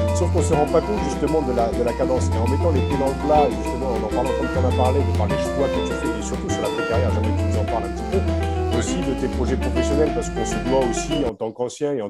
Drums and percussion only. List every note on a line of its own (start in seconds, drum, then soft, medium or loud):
0.08 high conga soft
0.08 low agogo loud
0.08 long guiro medium
0.08 claves medium
0.08 maracas medium
0.22 high conga soft
0.22 low agogo medium
0.22 maracas soft
0.37 high conga loud
0.37 low timbale medium
0.37 short guiro medium
0.37 maracas soft
0.52 high conga soft
0.52 low conga medium
0.52 low agogo loud
0.52 short guiro medium
0.52 claves medium
0.52 maracas medium
0.67 high conga soft
0.67 long guiro medium
0.67 maracas medium
0.83 high conga soft
0.83 low agogo medium
0.83 maracas soft
0.97 high conga medium
0.97 low timbale medium
0.97 low agogo loud
0.97 short guiro medium
0.97 claves medium
0.97 maracas soft
1.12 high conga soft
1.12 short guiro medium
1.12 maracas medium
1.27 high conga soft
1.27 low agogo loud
1.27 long guiro medium
1.27 claves medium
1.27 maracas medium
1.43 high conga soft
1.43 maracas soft
1.57 high conga loud
1.57 low timbale medium
1.57 low agogo medium
1.57 short guiro medium
1.57 maracas soft
1.72 short guiro medium
1.72 maracas medium
1.87 high conga soft
1.87 low agogo loud
1.87 long guiro medium
1.87 claves medium
1.87 maracas medium
2.02 high conga soft
2.02 maracas soft
2.16 high conga medium
2.16 low timbale medium
2.16 low agogo medium
2.16 short guiro medium
2.16 maracas soft
2.32 high conga medium
2.32 short guiro medium
2.32 maracas medium
2.45 high conga soft
2.45 low agogo loud
2.45 long guiro medium
2.45 claves medium
2.45 maracas loud
2.61 high conga soft
2.61 low agogo medium
2.61 maracas soft
2.76 high conga loud
2.76 low timbale medium
2.76 short guiro medium
2.76 maracas soft
2.90 high conga soft
2.90 low conga medium
2.90 low agogo loud
2.90 short guiro medium
2.90 claves medium
2.90 maracas medium
3.05 high conga soft
3.05 long guiro medium
3.05 maracas medium
3.20 high conga soft
3.20 low agogo medium
3.20 maracas soft
3.35 high conga medium
3.35 low timbale medium
3.35 low agogo loud
3.35 short guiro medium
3.35 claves medium
3.35 maracas soft
3.49 high conga soft
3.49 short guiro medium
3.49 maracas medium
3.64 high conga soft
3.64 low agogo loud
3.64 long guiro medium
3.64 claves medium
3.64 maracas medium
3.81 high conga soft
3.81 maracas soft
3.94 high conga loud
3.94 low timbale medium
3.94 low agogo medium
3.94 short guiro medium
3.94 maracas soft
4.09 short guiro medium
4.09 maracas medium
4.24 high conga soft
4.24 low agogo loud
4.24 long guiro medium
4.24 claves medium
4.24 maracas medium
4.40 high conga soft
4.40 maracas soft
4.54 high conga medium
4.54 low timbale medium
4.54 low agogo medium
4.54 short guiro medium
4.54 maracas soft
4.70 high conga medium
4.70 short guiro medium
4.70 maracas medium
4.84 high conga soft
4.84 low agogo loud
4.84 long guiro medium
4.84 claves medium
4.84 maracas medium
5.00 high conga soft
5.00 low agogo medium
5.00 maracas soft
5.15 high conga loud
5.15 low timbale medium
5.15 short guiro medium
5.15 maracas soft
5.29 high conga soft
5.29 low conga medium
5.29 low agogo loud
5.29 short guiro medium
5.29 claves medium
5.29 maracas medium
5.44 high conga soft
5.44 long guiro medium
5.44 maracas medium
5.59 high conga soft
5.59 low agogo medium
5.59 maracas soft
5.73 high conga medium
5.73 low timbale medium
5.73 low agogo loud
5.73 short guiro medium
5.73 claves medium
5.73 maracas soft
5.89 high conga soft
5.89 short guiro medium
5.89 maracas medium
6.03 high conga soft
6.03 low agogo loud
6.03 long guiro medium
6.03 claves medium
6.03 maracas medium
6.20 high conga soft
6.20 maracas soft
6.34 high conga loud
6.34 low timbale medium
6.34 low agogo medium
6.34 short guiro medium
6.34 maracas soft
6.49 short guiro medium
6.49 maracas medium
6.64 high conga soft
6.64 high timbale medium
6.64 low agogo loud
6.64 long guiro medium
6.64 claves medium
6.64 maracas medium
6.74 high timbale medium
6.79 high conga soft
6.79 maracas soft
6.94 high conga medium
6.94 low timbale loud
6.94 low agogo medium
6.94 short guiro medium
6.94 maracas soft
7.04 low timbale medium
7.08 high conga medium
7.08 short guiro medium
7.08 maracas medium
7.15 low timbale loud
7.24 high conga soft
7.24 high timbale medium
7.24 long guiro medium
7.24 claves medium
7.24 maracas medium
7.39 high conga soft
7.39 high timbale medium
7.39 maracas medium
7.53 high conga medium
7.53 short guiro medium
7.53 maracas medium
7.68 high conga soft
7.68 high timbale medium
7.68 short guiro medium
7.68 claves medium
7.68 maracas soft
7.83 high conga soft
7.83 long guiro medium
7.83 maracas medium
7.99 high conga soft
7.99 maracas medium
8.12 high conga medium
8.12 high timbale medium
8.12 low timbale medium
8.12 short guiro medium
8.12 claves medium
8.12 maracas medium
8.28 high conga medium
8.28 high timbale medium
8.28 short guiro medium
8.28 maracas soft
8.43 high conga soft
8.43 high timbale medium
8.43 long guiro medium
8.43 claves medium
8.43 maracas medium
8.59 high conga soft
8.73 high conga medium
8.73 high timbale medium
8.73 short guiro medium
8.73 maracas medium
8.87 high conga soft
8.87 short guiro medium
8.87 maracas soft
9.02 high conga soft
9.02 high timbale medium
9.02 long guiro medium
9.02 claves medium
9.02 maracas medium
9.18 high conga soft
9.18 maracas medium
9.31 high conga soft
9.31 high timbale medium
9.31 low timbale medium
9.31 short guiro medium
9.31 maracas medium
9.47 high conga medium
9.47 short guiro medium
9.47 maracas soft
9.62 high conga soft
9.62 high timbale medium
9.62 long guiro medium
9.62 claves medium
9.62 maracas medium
9.77 high conga soft
9.77 high timbale medium
9.91 high conga medium
9.91 short guiro medium
9.91 maracas medium
10.06 high conga soft
10.06 high timbale medium
10.06 short guiro medium
10.06 claves medium
10.06 maracas soft
10.21 high conga soft
10.21 long guiro medium
10.21 maracas medium
10.38 high conga soft
10.51 high conga medium
10.51 high timbale medium
10.51 short guiro medium
10.51 claves medium
10.51 maracas medium
10.66 high conga medium
10.66 high timbale medium
10.66 short guiro medium
10.66 maracas soft
10.81 high conga soft
10.81 high timbale medium
10.81 long guiro medium
10.81 claves medium
10.81 maracas medium
10.97 high conga soft
11.11 high conga medium
11.11 high timbale medium
11.11 short guiro medium
11.11 maracas medium
11.25 short guiro medium
11.25 maracas soft